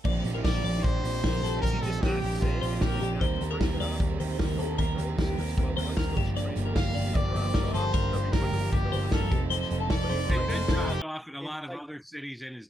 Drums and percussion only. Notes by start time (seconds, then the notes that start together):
0.05 kick, crash
0.24 hi-hat pedal, open hi-hat
0.44 kick, snare, hi-hat pedal, open hi-hat
0.65 hi-hat pedal, open hi-hat
0.84 kick
1.04 hi-hat pedal, open hi-hat
1.24 kick, snare, hi-hat pedal, open hi-hat
1.44 hi-hat pedal, open hi-hat
1.63 kick, hi-hat pedal, open hi-hat
1.83 hi-hat pedal, open hi-hat
2.03 kick, snare, hi-hat pedal, open hi-hat
2.23 hi-hat pedal, open hi-hat
2.42 kick, hi-hat pedal, open hi-hat
2.62 hi-hat pedal, open hi-hat
2.81 kick, snare, hi-hat pedal, open hi-hat
3.01 hi-hat pedal, open hi-hat
3.21 kick, hi-hat pedal, open hi-hat
3.41 hi-hat pedal, open hi-hat
3.61 kick, snare, hi-hat pedal, open hi-hat
3.80 hi-hat pedal, open hi-hat
4.00 kick, hi-hat pedal, open hi-hat
4.20 hi-hat pedal, open hi-hat
4.39 kick, snare, hi-hat pedal, open hi-hat
4.59 hi-hat pedal, open hi-hat
4.79 kick, hi-hat pedal, open hi-hat
4.98 hi-hat pedal, open hi-hat
5.18 kick, snare, hi-hat pedal, open hi-hat
5.38 hi-hat pedal, open hi-hat
5.57 kick, hi-hat pedal, open hi-hat
5.78 hi-hat pedal, open hi-hat
5.97 kick, snare, hi-hat pedal, open hi-hat
6.17 kick, hi-hat pedal, open hi-hat
6.36 hi-hat pedal, open hi-hat
6.55 hi-hat pedal, open hi-hat
6.76 kick, snare, hi-hat pedal, open hi-hat
6.96 hi-hat pedal, open hi-hat
7.15 kick
7.35 hi-hat pedal, open hi-hat
7.54 kick, snare, hi-hat pedal, open hi-hat
7.74 hi-hat pedal, open hi-hat
7.94 kick, hi-hat pedal, open hi-hat
8.13 hi-hat pedal, open hi-hat
8.33 kick, snare, hi-hat pedal, open hi-hat
8.52 hi-hat pedal, open hi-hat
8.72 kick, hi-hat pedal, open hi-hat
8.92 hi-hat pedal, open hi-hat
9.12 kick, snare, hi-hat pedal, open hi-hat
9.31 kick, hi-hat pedal, open hi-hat
9.51 hi-hat pedal, open hi-hat
9.70 hi-hat pedal, open hi-hat
9.90 kick, snare, hi-hat pedal, open hi-hat
10.10 hi-hat pedal, open hi-hat
10.29 kick, hi-hat pedal, open hi-hat
10.49 hi-hat pedal, open hi-hat
10.68 kick, snare, hi-hat pedal, open hi-hat
10.89 hi-hat pedal, open hi-hat